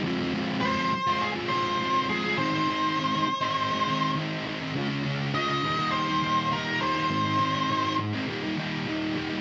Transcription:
<<
  \new Staff \with { instrumentName = "Lead electric guitar" } { \time 4/4 \key aes \major \tempo 4 = 102 r4 c''4 aes'8 c''4 aes'8 | c''2. r4 | r4 ees''4 c''4 bes'8 c''8~ | c''4. r2 r8 | }
  \new Staff \with { instrumentName = "Distorted electric guitar" } { \time 4/4 \key aes \major <f aes c' f'>16 <aes c' f'>16 <f aes c' f'>8 <f aes c' f'>16 <aes c' f'>8 <aes c' f'>8 <aes c' f'>16 <f aes c' f'>8 <f aes c' f'>8 <f aes c' f'>16 <aes c' f'>16 | <ees aes c' ees'>16 <aes c' ees'>16 <ees aes c' ees'>8 <ees aes c' ees'>16 <aes c' ees'>8 <aes c' ees'>8 <aes c' ees'>16 <ees aes c' ees'>8 <ees aes c' ees'>8 <ees aes c' ees'>16 <aes c' ees'>16 | <des aes des' f'>16 <aes des' f'>16 <des aes des' f'>8 <des aes des' f'>16 <aes des' f'>16 <ees g bes ees'>16 <g bes ees'>8 <g bes ees'>16 <ees g bes ees'>8 <ees g bes ees'>8 <ees g bes ees'>16 <g bes ees'>16 | <aes, ees aes c' ees'>16 <aes c' ees'>16 <ees aes c' ees'>8 <aes, ees aes c' ees'>16 <aes c' ees'>8 <aes c' ees'>16 <ees g bes ees'>16 <g bes ees'>16 <ees g bes ees'>8 <ees g bes ees'>8 <ees g bes ees'>16 <g bes ees'>16 | }
>>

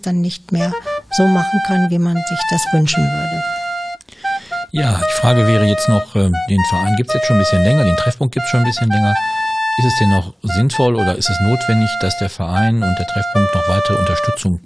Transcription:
\new Staff \with { instrumentName = "Bandoneon" } { \time 4/4 \key g \minor \tempo 4 = 115 r4 d''16 bes'16 d''8 g''4. r8 | \key f \mixolydian f''8 a''8 g''8 f''2 r8 | g''8 f''8 f''8 ees''2 r8 | ges''8 bes''8 ges''8 ees''2 r8 |
f''8 a''16 f''16 g''8 a''2 r8 | f''8 a''8 g''8 f''2 r8 | g''8 f''8 f''8 d''2 r8 | }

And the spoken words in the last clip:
dann nicht mehr so machen kann, wie man sich das wünschen würde. Ja, die Frage wäre jetzt noch, äh, den Verein gibt es jetzt schon ein bisschen länger, den Treffpunkt gibt es schon ein bisschen länger. Ist es denn noch sinnvoll oder ist es notwendig, dass der Verein und der Treffpunkt noch weitere Unterstützung